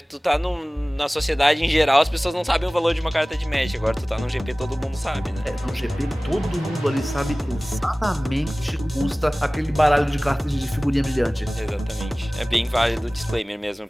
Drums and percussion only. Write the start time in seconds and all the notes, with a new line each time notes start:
0.11 closed hi-hat
0.22 closed hi-hat
0.33 closed hi-hat
0.43 closed hi-hat
0.54 closed hi-hat
0.65 closed hi-hat
0.75 closed hi-hat
0.86 closed hi-hat
0.97 closed hi-hat
1.08 closed hi-hat
1.18 closed hi-hat
1.29 closed hi-hat
1.40 closed hi-hat
1.51 closed hi-hat
1.61 closed hi-hat
1.72 closed hi-hat
1.83 closed hi-hat
1.93 closed hi-hat
2.04 closed hi-hat
2.15 closed hi-hat
2.25 closed hi-hat
2.36 closed hi-hat
2.47 closed hi-hat
2.58 closed hi-hat
2.68 closed hi-hat
2.79 closed hi-hat
2.90 closed hi-hat
3.01 closed hi-hat
3.11 closed hi-hat
3.22 closed hi-hat
3.33 closed hi-hat
3.43 closed hi-hat
3.54 kick, closed hi-hat
3.65 closed hi-hat
3.75 closed hi-hat
3.86 closed hi-hat
3.97 kick, closed hi-hat
4.08 closed hi-hat
4.18 closed hi-hat
4.29 closed hi-hat
4.40 kick, closed hi-hat
4.51 closed hi-hat
4.61 closed hi-hat
4.72 closed hi-hat
4.82 kick, closed hi-hat
4.93 closed hi-hat
5.04 closed hi-hat
5.15 closed hi-hat
5.25 kick, closed hi-hat
5.36 closed hi-hat
5.47 closed hi-hat
5.58 closed hi-hat
5.68 kick, closed hi-hat
5.79 closed hi-hat
5.90 closed hi-hat
6.01 closed hi-hat
6.11 kick, closed hi-hat, high tom
6.22 closed hi-hat, high tom
6.32 closed hi-hat
6.43 closed hi-hat, mid tom
6.54 closed hi-hat, mid tom
6.65 closed hi-hat
6.75 closed hi-hat, mid tom
6.86 closed hi-hat, mid tom
6.97 kick, closed hi-hat, mid tom, crash
7.08 closed hi-hat
7.18 open hi-hat
7.29 closed hi-hat, mid tom
7.40 kick, closed hi-hat
7.51 closed hi-hat
7.61 mid tom, open hi-hat
7.72 closed hi-hat
7.82 kick, closed hi-hat
7.93 closed hi-hat, mid tom
8.04 open hi-hat
8.15 closed hi-hat
8.25 kick, closed hi-hat, mid tom
8.36 closed hi-hat
8.47 open hi-hat
8.58 closed hi-hat, mid tom
8.68 kick, closed hi-hat
8.79 closed hi-hat
8.90 mid tom, open hi-hat
9.01 closed hi-hat
9.11 kick, closed hi-hat
9.22 closed hi-hat, mid tom
9.32 open hi-hat
9.43 closed hi-hat
9.54 kick, closed hi-hat, mid tom
9.65 closed hi-hat
9.75 open hi-hat
9.86 closed hi-hat, mid tom
9.97 kick, closed hi-hat
10.08 closed hi-hat
10.18 mid tom, open hi-hat
10.29 closed hi-hat
10.40 kick, closed hi-hat
10.51 closed hi-hat, mid tom
10.61 open hi-hat
10.72 closed hi-hat
10.83 kick, closed hi-hat, mid tom
10.93 closed hi-hat
11.04 open hi-hat
11.15 closed hi-hat, mid tom
11.25 kick, closed hi-hat
11.36 closed hi-hat
11.47 mid tom, open hi-hat
11.58 closed hi-hat
11.68 kick, closed hi-hat
11.79 closed hi-hat, mid tom
11.90 open hi-hat
12.01 closed hi-hat
12.11 kick, closed hi-hat, mid tom
12.22 closed hi-hat
12.33 open hi-hat
12.43 closed hi-hat, mid tom
12.54 kick, closed hi-hat
12.65 closed hi-hat
12.75 mid tom, open hi-hat
12.86 closed hi-hat
12.97 kick, closed hi-hat
13.08 closed hi-hat, mid tom
13.18 open hi-hat
13.29 closed hi-hat